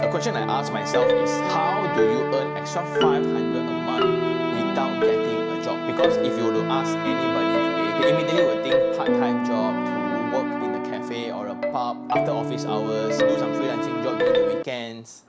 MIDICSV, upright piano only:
0, 0, Header, 1, 2, 480
1, 0, Start_track
1, 0, Tempo, 1047120
1, 1387, Time_signature, 3, 2, 24, 8
1, 1388, Tempo, 1006711
1, 4268, Tempo, 1030928
1, 6188, Tempo, 1005025
1, 6875, End_track
2, 0, Start_track
2, 0, Title_t, "Upright piano"
2, 0, Program_c, 0, 0
2, 0, Note_on_c, 0, 38, 55
2, 42, Control_c, 0, 64, 127
2, 178, Note_on_c, 0, 45, 42
2, 428, Note_on_c, 0, 50, 49
2, 661, Note_on_c, 0, 54, 45
2, 1126, Note_off_c, 0, 45, 0
2, 1361, Note_off_c, 0, 54, 0
2, 1364, Note_off_c, 0, 38, 0
2, 1364, Note_off_c, 0, 50, 0
2, 1376, Note_on_c, 0, 40, 61
2, 1392, Control_c, 0, 64, 0
2, 1471, Control_c, 0, 64, 127
2, 1617, Note_on_c, 0, 47, 52
2, 1865, Note_on_c, 0, 52, 52
2, 2105, Note_on_c, 0, 55, 53
2, 2570, Note_off_c, 0, 47, 0
2, 2811, Note_off_c, 0, 40, 0
2, 2814, Note_off_c, 0, 52, 0
2, 2814, Note_off_c, 0, 55, 0
2, 2821, Note_on_c, 0, 45, 75
2, 2842, Control_c, 0, 64, 0
2, 2923, Control_c, 0, 64, 127
2, 3069, Note_on_c, 0, 52, 50
2, 3310, Note_on_c, 0, 60, 52
2, 3550, Note_on_c, 0, 64, 55
2, 4005, Note_off_c, 0, 52, 0
2, 4242, Note_off_c, 0, 45, 0
2, 4248, Note_off_c, 0, 60, 0
2, 4249, Note_off_c, 0, 64, 0
2, 4271, Note_on_c, 0, 47, 62
2, 4274, Control_c, 0, 64, 0
2, 4348, Control_c, 0, 64, 127
2, 4504, Note_on_c, 0, 54, 50
2, 4753, Note_on_c, 0, 62, 50
2, 4986, Note_on_c, 0, 66, 46
2, 5448, Note_off_c, 0, 54, 0
2, 5691, Note_off_c, 0, 47, 0
2, 5691, Note_off_c, 0, 66, 0
2, 5695, Note_off_c, 0, 62, 0
2, 5703, Note_on_c, 0, 50, 60
2, 5715, Control_c, 0, 64, 0
2, 5805, Control_c, 0, 64, 127
2, 5947, Note_on_c, 0, 57, 49
2, 6182, Note_on_c, 0, 62, 51
2, 6430, Note_on_c, 0, 64, 52
2, 6875, Note_off_c, 0, 50, 0
2, 6875, Note_off_c, 0, 57, 0
2, 6875, Note_off_c, 0, 62, 0
2, 6875, Note_off_c, 0, 64, 0
2, 6875, End_track
0, 0, End_of_file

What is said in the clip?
A question I asked myself is how do you earn extra 500 a month without getting a job. Because if you were to ask anybody today, they immediately would think part-time job to work in a cafe or a pub after office hours, do some freelancing job during the weekends.